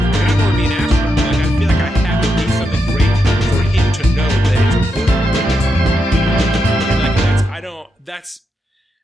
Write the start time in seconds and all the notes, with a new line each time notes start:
0.00 F3 A#3 G4, closed hi-hat, shekere
0.11 G1 F3 A#3 D4 G4, snare, closed hi-hat, shekere
0.15 D4 A#4
0.26 E3, snare, closed hi-hat, shekere
0.38 F3 A#3 D4 G4, closed hi-hat, high conga, claves, shekere
0.52 A#1 F3, muted clean electric guitar stroke, closed hi-hat, shekere
0.64 muted clean electric guitar stroke, open hi-hat, low conga, shekere
0.79 D2 D3, muted clean electric guitar stroke, closed hi-hat, high conga, claves, shekere
0.90 A1 E3 A3 C4 G4, kick, closed hi-hat, shekere
1.05 muted clean electric guitar stroke, shekere
1.17 D3 E3 A3 C4 G4, kick, snare, closed hi-hat, high conga, claves, shekere
1.31 C2, muted clean electric guitar stroke, snare, low conga
1.43 E3, snare, closed hi-hat, high conga, shekere
1.57 E2, muted clean electric guitar stroke, high conga, claves, shekere
1.69 D3 E3 G3 A3 C4 E4 G4, kick, closed hi-hat, low conga, shekere
1.83 muted clean electric guitar stroke, shekere
1.95 A1 E3, muted clean electric guitar stroke, kick, closed hi-hat, claves, shekere
2.08 E3 F3 A3 C4 G4, shekere
2.19 E3 A3 C4 F#4 G4, snare, closed hi-hat, shekere
2.23 G4
2.35 E3 A4, snare, closed hi-hat, shekere
2.47 A2 A3 C4 G4 C5, closed hi-hat, high conga, claves, shekere
2.61 G3, muted clean electric guitar stroke, closed hi-hat, high conga, shekere
2.65 D5
2.72 A1 C#5, muted clean electric guitar stroke, open hi-hat, low conga, shekere
2.76 D5
2.87 E3, muted clean electric guitar stroke, closed hi-hat, high conga, claves, shekere
2.99 G1 E3 F3 A#3 D4 G4, kick, closed hi-hat, high conga, shekere
3.14 muted clean electric guitar stroke, snare, closed hi-hat, shekere
3.25 D3 F3 A3 A#3 D4 F4 G4, kick, snare, closed hi-hat, high conga, claves, shekere
3.39 F1, muted clean electric guitar stroke, snare, low conga, shekere
3.51 E3, closed hi-hat, high conga, shekere
3.65 G1, muted clean electric guitar stroke, high conga, claves, shekere
3.76 D3 F3 A#3 D4 G4, kick, closed hi-hat, low conga, shekere
3.91 muted clean electric guitar stroke
4.03 A#1 E3, muted clean electric guitar stroke, kick, closed hi-hat, claves, shekere
4.18 F3 A#3 D4 G4, closed hi-hat, shekere
4.29 G1 F3 A#3 D4 G4, snare, closed hi-hat, shekere
4.43 muted clean electric guitar stroke, snare, closed hi-hat, shekere
4.54 F3 A3 A#3 D4 F4 G4, closed hi-hat, high conga, claves, shekere
4.69 A#1 F3, muted clean electric guitar stroke, closed hi-hat, high conga, shekere
4.74 A#4
4.81 muted clean electric guitar stroke, open hi-hat, low conga, shekere
4.93 D2 C5, muted clean electric guitar stroke, closed hi-hat, high conga, shekere
4.97 snare, claves
5.07 A1 C3 E3 G3 A3 C4 E4 G4 A4, kick, closed hi-hat, shekere
5.22 muted clean electric guitar stroke, shekere
5.27 C5
5.33 D3 E3 A3 C4 G4, snare, closed hi-hat, high conga, claves, shekere
5.45 C2 D5, shekere
5.49 muted clean electric guitar stroke, snare
5.59 C#5, closed hi-hat, high conga, shekere
5.73 E2, muted clean electric guitar stroke, high conga, claves, shekere
5.79 C5
5.85 D3 A3 C4 G4, kick, closed hi-hat, high conga, low conga, shekere
5.96 D5
6.01 muted clean electric guitar stroke, shekere
6.11 A1 E3 G5, muted clean electric guitar stroke, kick, closed hi-hat, high conga, claves, shekere
6.26 E3 F3 A3 C4 G4, shekere
6.32 D5
6.37 E3 C4 G4, kick, snare, closed hi-hat, shekere
6.49 G5, muted clean electric guitar stroke, closed hi-hat, shekere
6.53 snare
6.63 A2 E3 A3 C4 G4 E5, closed hi-hat, high conga, claves, shekere
6.78 G3, muted clean electric guitar stroke, snare, closed hi-hat, high conga, shekere
6.89 A1, muted clean electric guitar stroke, closed hi-hat, low conga, shekere
7.04 E3, muted clean electric guitar stroke, closed hi-hat, high conga, claves, shekere
7.15 G1 G2 D3 F3 G3 A#3 C4 D4 F4 G4, snare, low conga, claves, shekere